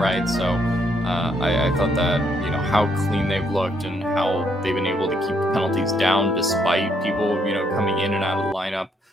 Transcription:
Already playing: harp A#2 F3 F4 A#4, violin section F4
0.00 double bass section A#1, cello section A#2, viola section A#3, violin section F5, oboe F5
0.34 oboe D#5
0.45 oboe D5
1.12 harp C3
1.16 harp A3
1.21 harp D#4
1.26 harp A4
1.30 double bass section C2, cello section C3, viola section A3, violin section D#4 A5
1.53 harp D3, oboe C5
1.60 harp A#3
1.64 harp D4
1.69 violin section D4, harp G4
1.74 double bass section D2, cello section D3, viola section A#3, oboe A#4, violin section G5
2.00 harp D3
2.05 harp C4, oboe D#5
2.10 harp D4
2.14 harp F#4, violin section F#5
2.18 double bass section D2, cello section D3, viola section C4, violin section D4, oboe D5
2.42 oboe F#4
2.47 harp G2
2.52 harp A#3
2.56 harp D4
2.61 double bass section G1, harp G4, violin section G5
2.65 cello section G2, viola section A#3, violin section D4, oboe G4
3.13 viola section D4
3.36 viola section A#3
3.70 viola section D#4
3.82 viola section D4
4.03 harp G2, bassoon D4, flute section D5, clarinet D5, oboe D5
4.24 harp B3, bassoon B3, flute section B4, clarinet B4, oboe B4
4.34 bassoon C4, flute section C5, oboe C5, clarinet C5
4.45 bassoon B3, harp D4, flute section B4, clarinet B4, oboe B4
4.66 harp G4
4.86 bassoon A3, oboe A4, flute section A4, clarinet A4
5.06 bassoon G3, flute section G4, oboe G4, harp G4, clarinet G4
5.27 harp G2, bassoon G3, flute section G4, oboe G4, clarinet G4
5.49 harp A3
5.67 bassoon E3, harp C4, oboe E4, flute section E4, clarinet E4
5.88 harp A4
6.08 harp C4
6.48 harp F#2, bassoon F#3, clarinet E5, oboe A5, flute section C6
6.70 harp C4, clarinet D5
6.80 clarinet E5
6.90 harp D4, clarinet D5, oboe A5, flute section C6
7.09 harp A4
7.29 harp C5, clarinet C5, oboe A5, flute section C6
7.49 harp A4, clarinet B4
7.69 harp G2, bassoon G3, clarinet B4, oboe G5, flute section B5
7.90 harp B3
8.10 harp D4, clarinet G4, oboe G5, flute section B5
8.30 harp G4

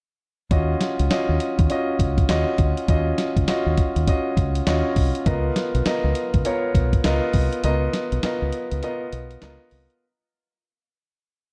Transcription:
0.51 fingered electric bass D#2, grand piano C#4 F4 F#4 D#5, kick, closed hi-hat
0.81 snare, closed hi-hat
0.99 fingered electric bass C#2, closed hi-hat
1.10 grand piano C#4 F4 F#4 D#5, snare, clap, closed hi-hat
1.29 fingered electric bass D#2
1.40 closed hi-hat
1.59 fingered electric bass D#2, kick, closed hi-hat
1.70 grand piano C#4 F4 F#4 D#5, closed hi-hat
1.99 fingered electric bass C#2, kick, closed hi-hat
2.18 kick, closed hi-hat
2.29 fingered electric bass D#2, grand piano C#4 F4 F#4 D#5, snare, clap, closed hi-hat
2.58 fingered electric bass D2, kick, closed hi-hat
2.77 closed hi-hat
2.88 fingered electric bass D#2, grand piano C#4 F4 F#4 D#5, kick, closed hi-hat
3.18 snare, closed hi-hat
3.37 fingered electric bass C#2, kick, closed hi-hat
3.48 grand piano C#4 F4 F#4 D#5, muted fingered electric bass stroke, snare, clap, closed hi-hat
3.66 fingered electric bass D#2
3.77 kick, closed hi-hat
3.96 fingered electric bass D#2, closed hi-hat
4.07 grand piano C#4 F4 F#4 D#5, kick, closed hi-hat
4.37 fingered electric bass C#2, kick, closed hi-hat
4.55 closed hi-hat
4.67 fingered electric bass D#2, grand piano C#4 F4 F#4 D#5, snare, clap, closed hi-hat
4.96 fingered electric bass C2, kick, open hi-hat
5.15 closed hi-hat
5.26 fingered electric bass C#2, grand piano B3 F4 A#4 D#5, kick, closed hi-hat
5.56 snare, closed hi-hat
5.74 fingered electric bass B1, closed hi-hat
5.85 grand piano B3 F4 A#4 D#5, snare, clap, closed hi-hat
6.04 fingered electric bass C#2
6.15 closed hi-hat
6.34 fingered electric bass C#2, kick, closed hi-hat
6.45 grand piano B3 F4 A#4 C#5, closed hi-hat
6.75 fingered electric bass B1, kick, closed hi-hat
6.93 kick, closed hi-hat
7.04 fingered electric bass C#2, grand piano B3 F4 A#4 D#5, snare, clap, closed hi-hat
7.33 fingered electric bass C2, kick, open hi-hat
7.53 closed hi-hat
7.64 fingered electric bass C#2, grand piano B3 F4 A#4 D#5, closed hi-hat
7.93 snare, closed hi-hat
8.12 fingered electric bass B1, closed hi-hat
8.23 grand piano B3 F4 A#4 D#5, muted fingered electric bass stroke, snare, clap, closed hi-hat
8.42 fingered electric bass C#2
8.53 closed hi-hat
8.71 fingered electric bass C#2, closed hi-hat
8.83 grand piano B3 F4 A#4 D#5, closed hi-hat
9.13 fingered electric bass B1, closed hi-hat
9.31 closed hi-hat
9.42 fingered electric bass C#2, grand piano B3 F4 A#4 D#5, snare, clap, closed hi-hat
9.71 fingered electric bass C2, open hi-hat
9.90 closed hi-hat

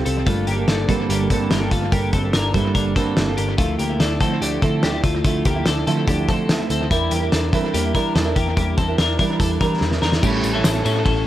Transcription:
Already playing: steel-string acoustic guitar C4 F4 G4
0.05 picked electric bass C2, clean electric guitar C4 A4, closed hi-hat
0.26 picked electric bass G1, steel-string acoustic guitar G3 A#3 D4 A4, clean electric guitar A3 F4, kick, closed hi-hat
0.47 picked electric bass G1, clean electric guitar A#3 G4, closed hi-hat
0.57 steel-string acoustic guitar G3 A#3 D4 A4
0.68 picked electric bass G1, clean electric guitar D4 A4, snare, closed hi-hat
0.88 steel-string acoustic guitar G2 D3 G3 A#3 D4 A4, picked electric bass G2, clean electric guitar C4 A4, kick, closed hi-hat
1.09 picked electric bass G1, clean electric guitar A#3 G4, closed hi-hat
1.30 steel-string acoustic guitar G2 D3 G3 A#3 D4 A4, picked electric bass G2, clean electric guitar C4 A4, kick, closed hi-hat
1.51 picked electric bass G1, clean electric guitar A#3 G4, snare, closed hi-hat
1.60 steel-string acoustic guitar G3 A#3 D4 A4
1.71 picked electric bass G1, clean electric guitar A3 F4, kick, closed hi-hat
1.91 picked electric bass G1, steel-string acoustic guitar G3 A#3 D4 A4, clean electric guitar A#3 G4, kick, closed hi-hat
2.13 picked electric bass G1, clean electric guitar C4 A4, kick, closed hi-hat
2.23 steel-string acoustic guitar G3 A#3 D4 A4
2.33 picked electric bass G1, clean electric guitar D4 A#4, snare, closed hi-hat
2.53 steel-string acoustic guitar G2 D3 G3 A#3 D4 A4, picked electric bass G2, clean electric guitar E4 C5, kick, closed hi-hat
2.75 picked electric bass G1, clean electric guitar D4 A#4, kick, closed hi-hat
2.95 steel-string acoustic guitar G2 D3 G3 A#3 D4 A4, picked electric bass G2, clean electric guitar C4 A4, kick, closed hi-hat
3.17 picked electric bass G1, snare, closed hi-hat
3.27 steel-string acoustic guitar G3 A#3 D4 A4
3.37 picked electric bass G1, clean electric guitar A#3 G4, closed hi-hat
3.58 picked electric bass D2, steel-string acoustic guitar D3 F3 A3 E4, clean electric guitar A3 F4, kick, closed hi-hat
3.79 picked electric bass D2, clean electric guitar A#3 G4, closed hi-hat
3.89 steel-string acoustic guitar F3 A3 E4
3.99 picked electric bass D2, clean electric guitar D4 A4, snare, closed hi-hat
4.20 steel-string acoustic guitar D3 F3 A3 E4, picked electric bass D3, clean electric guitar C4 A4, kick, closed hi-hat
4.41 picked electric bass D2, clean electric guitar D4 G4, closed hi-hat
4.62 steel-string acoustic guitar D3 F3 A3 E4, picked electric bass D3, clean electric guitar C4 A4, kick, closed hi-hat
4.83 picked electric bass D2, clean electric guitar D4 G4, snare, closed hi-hat
4.93 steel-string acoustic guitar F3 A3 E4
5.04 picked electric bass D2, clean electric guitar A3 F4, kick, closed hi-hat
5.24 picked electric bass D2, steel-string acoustic guitar D3 F3 A3 E4, clean electric guitar A3 F4, kick, closed hi-hat
5.45 picked electric bass D2, clean electric guitar A#3 G4, kick, closed hi-hat
5.55 steel-string acoustic guitar F3 A3 E4
5.66 picked electric bass D2, clean electric guitar D4 A4, snare, closed hi-hat
5.86 steel-string acoustic guitar D3 F3 A3 E4, picked electric bass D3, clean electric guitar C4 A4, closed hi-hat
6.08 picked electric bass D2, clean electric guitar D4 G4, kick, closed hi-hat
6.28 steel-string acoustic guitar D3 F3 A3 E4, picked electric bass D3, clean electric guitar C4 A4, kick, closed hi-hat
6.49 picked electric bass D2, snare, closed hi-hat
6.58 steel-string acoustic guitar F3 A3 E4
6.70 picked electric bass D2, clean electric guitar C4 A4, closed hi-hat
6.90 picked electric bass E2, steel-string acoustic guitar G3 D4 E4 A#4, clean electric guitar G3 E4, kick, closed hi-hat
7.11 picked electric bass E2, clean electric guitar A#3 G4, closed hi-hat
7.20 steel-string acoustic guitar D4 E4 A#4
7.32 picked electric bass E2, clean electric guitar D4 A4, snare, closed hi-hat
7.52 steel-string acoustic guitar E3 G3 D4 E4 A#4, picked electric bass E3, clean electric guitar C4 A4, kick, closed hi-hat
7.74 picked electric bass E2, clean electric guitar A#3 G4, closed hi-hat
7.94 steel-string acoustic guitar E3 G3 D4 E4 A#4, picked electric bass E3, clean electric guitar D4 A#4, kick, closed hi-hat
8.15 picked electric bass E2, clean electric guitar D4 A4, snare, closed hi-hat
8.24 steel-string acoustic guitar D4 E4 A#4
8.36 picked electric bass E2, clean electric guitar A#3 G4, kick, closed hi-hat
8.56 picked electric bass E2, steel-string acoustic guitar G3 D4 E4 A#4, clean electric guitar A#3 G4, kick, closed hi-hat
8.78 picked electric bass E2, clean electric guitar C4 A4, kick, closed hi-hat
8.88 steel-string acoustic guitar D4 E4 A#4
8.98 picked electric bass E2, clean electric guitar D4 A#4, snare, closed hi-hat
9.19 steel-string acoustic guitar E3 G3 D4 E4 A#4, picked electric bass E3, clean electric guitar D4 A#4, kick, closed hi-hat
9.40 picked electric bass E2, clean electric guitar D4 A4, kick, closed hi-hat
9.61 steel-string acoustic guitar E3 G3 D4 E4 A#4, picked electric bass E3, clean electric guitar D4 A#4, kick, closed hi-hat
9.81 picked electric bass E2, snare
9.92 steel-string acoustic guitar D4 E4 A#4, snare
10.02 picked electric bass E2, clean electric guitar D4 A#4, snare
10.12 snare
10.22 picked electric bass A1, steel-string acoustic guitar A2 E3 G3 C#4 E4 A4, clean electric guitar C#4 G4, kick, crash, tambourine
10.43 picked electric bass A1, ride, tambourine
10.53 steel-string acoustic guitar G3 C#4 E4 A4, clean electric guitar C#4 A4
10.64 picked electric bass A1, snare, ride, tambourine
10.73 steel-string acoustic guitar G3 C#4 E4 A4
10.85 picked electric bass A2, clean electric guitar C#4 A4, ride, tambourine
11.05 picked electric bass A1, clean electric guitar C#4 A4, kick, ride

